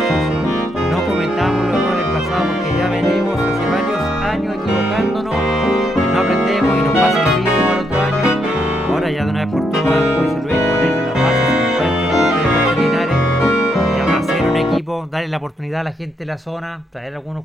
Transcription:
Already playing: A#3 D#4
0.00 F4 C5
0.09 D#2 D#3
0.30 F3 C4 D#4 A#4
0.42 G#3 A#3 C4 D#4 F4 G4 D5
0.75 F2 F3 C4 D#4 G#4
0.95 G#3 D#4 F4 C5
1.06 G3 G#3 C4 D#4 F4 A#4
1.27 F3 C4 D4 G#4
1.41 A#1
1.72 G#3 A#3 C4 D4 F4 G4 G#4 D5
1.93 A#3 F4 G4 D#5
2.05 D#2
2.18 C5
2.26 A#3 F4 G4 D5
2.38 G3 D4 D#4 F4
2.59 A#3 F4 G4 C5
2.70 A#1
2.90 G3 D4 F4 A#4
3.02 G3 G#3 D4 D#4 F4 C5
3.23 G3 D4 F4 A#4
3.34 A#1 G#3 C#4 F4 A#4
3.56 A#3 F4 G#4 C#5
3.66 G#3 A#3 C#4
3.88 C#4 G4 A#4 D#5
4.00 D#2
4.33 G3 C#4 D#4
4.48 G4
4.55 F3 A#3 C#4 G#4
4.65 G#2 G3 C4 D#4 A#4
4.98 G#3 A#3 C4 G4
5.31 D#2 A#3 D#4 G4 C5
5.62 G#3 A#3 C4 G4
5.95 F#2 A#3 E4 G#4 C#5
6.28 G#3 A#3 E4 F#4
6.61 C#2 C#3 G#3 C#4 E4 A#4
6.93 G#3 A#3 E4 F#4 A#4 C#5 F#5
7.13 C#4 G#4 A#4 E5
7.26 B1 C#4 F#4 G#4 D#5
7.46 G#3 D#4 F#4 C#5
7.57 G#3 B3 C#4 D#4
7.90 F#1 G#3 D#4 F#4 B4
8.11 C#4 F#4 G#4 D#5
8.22 G#3 B3 C#4 D#4 F#4 B4
8.42 F#3 C#4 D#4 A4
8.55 D#2
8.87 F#3 C#4 D#4
9.20 G#2
9.52 F#3 G#3 C4 E4
9.72 F#3 C4 E4 G#4
9.84 C#2 C#3 G#3 D#4 E4 A#4
10.16 E3 B3 C#4 D#4
10.49 G#1 G#3 D#4 E4 B4
10.81 E3 B3 C#4 D#4
11.15 C2 A#3 D#4 F#4 C5
11.48 A#3 C4 D#4
11.78 F2 F3 C4 D#4 A4
12.11 F3 A3 C#4 D#4 A4 C5 F5
12.31 C4 F4 A4 D#5
12.43 A#1 A#3 F4 G#4 C#5
12.65 G#3 C#4 F4 C5
12.76 G#3 A#3 C#4 F4 A#4
13.07 F1 A#3 F4 G#4 C#5
13.40 G#3 A#3 C#4 F4 A#4
13.73 D#2 G3 A#3 E4 G4 C5
14.06 E3 G3 A#3 C#4 D#4 E4 G4 C#5
14.27 A#3 E4 G4 C#5
14.38 A#1 A#2 G3 C#4 E4 A#4
14.71 E3 G3 C#4 D#4

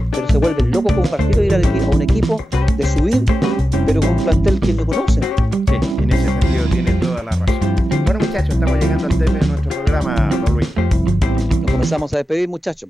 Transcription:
0.13 D4 A4 D5, muted clean electric guitar stroke, closed hi-hat
0.29 A#1 A3, muted hollow-body jazz guitar stroke, kick, closed hi-hat
0.42 D4 A4 D5, muted clean electric guitar stroke, muted fingered electric bass stroke, closed hi-hat
0.59 A#2, kick, closed hi-hat
0.73 A#3, muted hollow-body jazz guitar stroke, closed hi-hat
0.89 C2 A3 D4 A4 D5, kick, closed hi-hat
1.03 C5 F5, muted hollow-body jazz guitar stroke, snare
1.19 D2 A3 D4 A4 C5 D5, closed hi-hat
1.33 F1 F4 A#4, muted clean electric guitar stroke, muted hollow-body jazz guitar stroke, kick, closed hi-hat
1.50 G1 F3 E4 A4, muted hollow-body jazz guitar stroke, closed hi-hat
1.63 A1 G3 C4 C#4 E4 G4 C5, kick, closed hi-hat
1.79 muted clean electric guitar stroke, snare, closed hi-hat
1.92 E3, kick, closed hi-hat
2.08 C2 G3, muted hollow-body jazz guitar stroke, kick, snare, closed hi-hat
2.23 E3, snare
2.38 muted hollow-body jazz guitar stroke, muted fingered electric bass stroke, closed hi-hat
2.52 C2 C#4 G4 C5, muted clean electric guitar stroke, closed hi-hat
2.68 A3, muted hollow-body jazz guitar stroke, kick, closed hi-hat
2.82 C#2 C#4 G4 C5, muted clean electric guitar stroke, closed hi-hat
2.96 kick, closed hi-hat
3.11 A2 C4, muted hollow-body jazz guitar stroke, closed hi-hat
3.27 A3 G4 C5, kick, closed hi-hat
3.31 C#4
3.42 G3 A3 C4 C#4 G4 C5, snare
3.59 C2, muted hollow-body jazz guitar stroke, closed hi-hat
3.72 F1 G3 C4 C#4 E4 G4 C5, muted clean electric guitar stroke, closed hi-hat
3.88 G1 C4, muted hollow-body jazz guitar stroke, closed hi-hat
4.02 A1 G3 C4 C#4 E4 G4 C5, closed hi-hat
4.18 muted clean electric guitar stroke, snare, closed hi-hat
4.32 G1 E3, kick, closed hi-hat
4.48 G3, muted hollow-body jazz guitar stroke, kick, snare, closed hi-hat
4.62 A1 G3, snare
4.78 muted hollow-body jazz guitar stroke
4.92 C#4 G4 C#5, muted clean electric guitar stroke, closed hi-hat
5.07 A1 A3, muted hollow-body jazz guitar stroke, kick, closed hi-hat
5.22 C#4 G4 C#5, muted clean electric guitar stroke, muted fingered electric bass stroke, closed hi-hat
5.37 A2, kick, closed hi-hat
5.51 G3, muted hollow-body jazz guitar stroke, closed hi-hat
5.67 C2 A3 C#4 G4 C#5, kick, closed hi-hat
5.82 G3 C4 C#4 E4, muted hollow-body jazz guitar stroke, snare
5.98 C#2 G3, muted hollow-body jazz guitar stroke
6.11 B1 G3 C4 C#4 E4 G4 C5, muted clean electric guitar stroke, kick, open hi-hat
6.27 C2 G3 C#4 G4 C5, closed hi-hat
6.41 D2 E3 G3 C4 E4 F4 G4 C5, kick, crash
6.49 F3
6.58 muted hollow-body jazz guitar stroke, muted clean electric guitar stroke, snare, closed hi-hat
6.71 F3, muted hollow-body jazz guitar stroke, kick, closed hi-hat
6.87 F2 G3 F4 G4 C5, kick, snare, closed hi-hat
7.01 F3, muted hollow-body jazz guitar stroke, snare
7.17 muted fingered electric bass stroke, muted hollow-body jazz guitar stroke, closed hi-hat
7.31 F2, muted clean electric guitar stroke, closed hi-hat
7.48 A3 F4 G4 C5, kick, closed hi-hat
7.61 G2 F3 G3 C4 E4 F4 G4 C5, muted clean electric guitar stroke, closed hi-hat
7.77 muted hollow-body jazz guitar stroke, kick, closed hi-hat
7.91 D3 C4 F4 G4 C5, closed hi-hat
8.06 A3, muted hollow-body jazz guitar stroke, kick, closed hi-hat
8.20 A3 F4 G4 C5, snare
8.38 D2, closed hi-hat
8.50 B1 F3 G3 C4 E4, muted clean electric guitar stroke, muted hollow-body jazz guitar stroke, closed hi-hat
8.67 C2 C4 F4 G4 D5, closed hi-hat
8.81 D2 F3 G3 C4 E4 F4 G4 C5, closed hi-hat
8.96 muted clean electric guitar stroke, snare
9.10 C2 F3, muted hollow-body jazz guitar stroke, kick, closed hi-hat
9.27 G3 F4 G4 C5, kick, snare, closed hi-hat
9.41 D2 F3, muted hollow-body jazz guitar stroke, snare
9.57 muted hollow-body jazz guitar stroke, closed hi-hat
9.70 F4 G4 C5, muted clean electric guitar stroke, closed hi-hat
9.87 D2 A3 F4 G4 D5, kick, closed hi-hat
10.00 F3 G3 C4 E4, muted clean electric guitar stroke, muted fingered electric bass stroke, muted hollow-body jazz guitar stroke, closed hi-hat
10.16 D3, kick, closed hi-hat
10.31 C4 F4 G4 C5, closed hi-hat
10.46 D2 A3, muted hollow-body jazz guitar stroke, kick, closed hi-hat
10.62 muted hollow-body jazz guitar stroke, snare
10.77 F2 A3 F4 G4 C5
10.91 F1 F3 G3 C4 E4, muted clean electric guitar stroke, muted hollow-body jazz guitar stroke, kick, closed hi-hat
11.06 G1 F3, muted hollow-body jazz guitar stroke, closed hi-hat
11.22 A1 G3 B3 C4 E4 G4 C5, kick, closed hi-hat
11.37 muted clean electric guitar stroke, muted hollow-body jazz guitar stroke, snare, closed hi-hat
11.51 E3, muted hollow-body jazz guitar stroke, kick, closed hi-hat
11.68 C2 G3 E4 G4 C5, kick, snare, closed hi-hat
11.82 E3, muted hollow-body jazz guitar stroke, snare
11.97 muted hollow-body jazz guitar stroke, muted fingered electric bass stroke, closed hi-hat

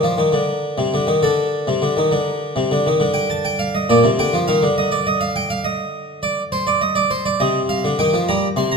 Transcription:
Already playing: D5
0.03 F3
0.18 D#3
0.33 D3
0.78 C3
0.94 D3
1.07 D#3
1.22 D3 A4
1.67 C3
1.82 D3
1.97 D#3
2.11 D3
2.56 C3
2.71 D3
2.87 D#3
3.00 D3
3.14 G5
3.30 A5
3.45 G5
3.59 F5
3.75 D#5
3.90 A#2 D5
4.04 C3
4.19 D3 G5
4.33 F3
4.48 D#3 F5
4.63 D3
4.78 D#5
4.92 D5
5.07 D#5
5.21 F5
5.36 G5
5.50 F5
5.64 D#5
6.23 D5
6.52 C5
6.67 D5
6.81 D#5
6.95 D5
7.11 C5
7.26 D5
7.40 C3 D#5
7.69 F5
7.84 D3
7.99 D#3 G5
8.14 F3
8.29 G3 A#5
8.56 C3 C6
8.72 A#5

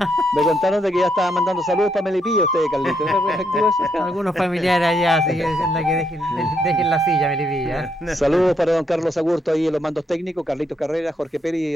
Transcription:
0.04 B5
0.45 A5
0.93 C6
0.98 B5
1.15 C6
1.36 B5
1.56 G5
2.23 D6
2.43 D6
2.47 C6
2.64 B5
2.85 C6 D6
3.06 B5 C6
3.25 C6
3.47 B5
4.69 B5
4.88 A5
5.06 G5
5.44 B5
5.63 A5
5.83 G5
6.20 B5
6.38 A5
6.56 G5

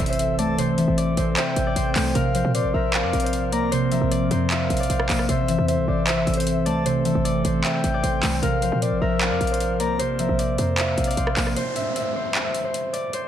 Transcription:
Already playing: C3 E3 C4 A4 C5 D5 E5, impact
0.00 A1
0.06 C5, closed hi-hat
0.13 closed hi-hat
0.19 closed hi-hat
0.38 C2 A3 D5 A5, closed hi-hat
0.58 C3 C5, closed hi-hat
0.78 E3 E5, closed hi-hat
0.88 A1
0.97 D5, closed hi-hat
1.17 A1 C5, closed hi-hat
1.37 C5 E5 G5, clap, closed hi-hat
1.56 A1, closed hi-hat
1.67 D5
1.76 A1 C5, closed hi-hat
1.96 C2 A3, clap, open hi-hat
2.15 A#1 C3 F3 C4 A#4 F5, closed hi-hat
2.35 F3 C5, closed hi-hat
2.45 A#2
2.54 C5 D5, closed hi-hat
2.64 A1
2.74 A#1 A#4 E5
2.94 C5 F5, clap, closed hi-hat
3.03 F2 D5
3.13 A#1, closed hi-hat
3.20 C5, closed hi-hat
3.26 closed hi-hat
3.33 closed hi-hat
3.52 C2 A#3 D5 A#5, closed hi-hat
3.72 C3 C5, closed hi-hat
3.77 A#1
3.92 F3 E5, closed hi-hat
4.02 A#1
4.11 D5, closed hi-hat
4.31 F2 C5, closed hi-hat
4.50 C5 E5 F5, clap, closed hi-hat
4.70 A#1, closed hi-hat
4.77 D5, closed hi-hat
4.83 closed hi-hat
4.89 A#1 C5, closed hi-hat
5.00 cross-stick
5.09 A#1 A#3, clap, open hi-hat
5.19 cross-stick
5.29 A1 C3 E3 A4 C5 E5, closed hi-hat
5.48 E3 E5, closed hi-hat
5.58 E2
5.68 C5 E5, closed hi-hat
5.78 C2
5.88 A1 C5 D5
6.07 A#1 C5 E5, clap, closed hi-hat
6.17 A1 E5
6.27 A1, closed hi-hat
6.34 C5, closed hi-hat
6.40 closed hi-hat
6.47 closed hi-hat
6.66 C2 A3 D5 A5, closed hi-hat
6.85 C3 C5, closed hi-hat
7.05 E3 E5, closed hi-hat
7.15 A1
7.25 D5, closed hi-hat
7.45 A1 C5, closed hi-hat
7.64 C5 E5 G5, clap, closed hi-hat
7.84 A1, closed hi-hat
7.94 D5
8.03 A1 C5, closed hi-hat
8.23 C2 A3, clap, open hi-hat
8.42 A#1 C3 F3 A#4 F5, closed hi-hat
8.62 F3 C5, closed hi-hat
8.72 A#2
8.82 C5 D5, closed hi-hat
8.92 A1
9.01 A#1 A#4 E5
9.21 C5 F5, clap, closed hi-hat
9.31 F2 D5
9.41 A#1, closed hi-hat
9.47 C5, closed hi-hat
9.54 closed hi-hat
9.60 closed hi-hat
9.80 C2 A#3 D5 A#5, closed hi-hat
9.99 C3 C5, closed hi-hat
10.05 A#1
10.19 F3 E5, closed hi-hat
10.29 A#1
10.39 D5, closed hi-hat
10.58 F2 C5, closed hi-hat
10.78 C5 E5 F5, clap, closed hi-hat
10.98 A#1, closed hi-hat
11.04 D5, closed hi-hat
11.11 closed hi-hat
11.17 A#1 C5, closed hi-hat
11.27 cross-stick
11.37 A#1 A#3, clap, open hi-hat
11.47 cross-stick
11.56 C5, closed hi-hat, downlifter
11.76 E5, closed hi-hat
11.96 E5, closed hi-hat
12.16 C5
12.35 clap, closed hi-hat
12.44 E5
12.54 closed hi-hat
12.65 C5
12.74 closed hi-hat
12.93 D5, closed hi-hat
13.13 C5, closed hi-hat

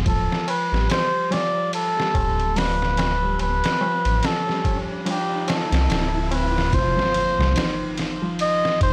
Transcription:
0.05 D1 F3 A4, kick, ride, riser, tabla na
0.30 snare, tabla na
0.48 B4, ride, tabla na
0.72 A1 G3, snare, tabla na
0.88 C5, snare, ride, tabla na
1.30 F3 D5, snare, ride, tabla na
1.56 tabla na
1.72 A4, ride, tabla na
1.97 G3, snare, tabla na
2.14 D1, kick, ride, tabla na
2.39 ride, tabla na
2.56 F3 B4, snare, open hi-hat, tabla na
2.81 snare, tabla na
2.97 snare, ride, tabla na
3.22 G3, tabla na
3.39 D1 B4, ride, tabla na
3.64 snare, ride
3.81 F3, tabla na
4.05 A1, ride, tabla na
4.23 A4, snare, ride, tabla na
4.47 G3, snare, tabla na
4.64 kick, ride, tabla na
4.89 tabla na
5.05 F3 G4, ride, tabla na
5.47 F4 A4, snare, ride, tabla na
5.71 C2 C4, snare, ride, tabla na
5.89 D1, snare, ride, tabla na
6.14 tabla na
6.30 C4 B4, ride, tabla na
6.55 snare, tabla na
6.72 F1 C5, kick, ride, impact
6.97 F3, snare
7.14 ride
7.39 C2, snare
7.56 D#3, snare, ride
7.98 snare, ride
8.22 F3
8.39 D#5, ride
8.65 snare
8.81 F1 D#3 C5, kick, ride

